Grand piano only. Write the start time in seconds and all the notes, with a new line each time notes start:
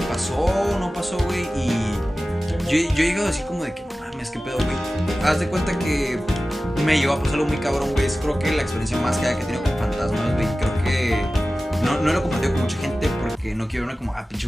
0.00 G#3 C4 D#4 G4
0.46 G#3 C4 D#4 F4
1.19 G#3 C4 D#4 G4
1.67 G#3 C4 D#4 G4
2.16 G#3 C4 D#4 G#4
4.58 G#3 C4 D#4 G4
5.07 G#3 C4 D#4 G#4
5.54 G#3 C4 D#4 G4
6.27 G#3 C4 D#4 F4
6.75 G#3 C4 D#4 F4
7.24 G#3 C4 D#4 F4
7.95 G#3 C4 D#4 G4
8.43 G#3 C4 D#4 G4
8.91 G#3 C4 D#4 F4
9.63 G#3 C4 D#4 F4
10.12 G#3 C4 D#4 F4
10.62 G#3 C4 D#4 F4
11.34 G#3 C4 D#4 G4
11.81 G#3 C4 D#4 A#4
12.30 G#3 C4 D#4 G4
13.03 G#3 C4 D#4 F4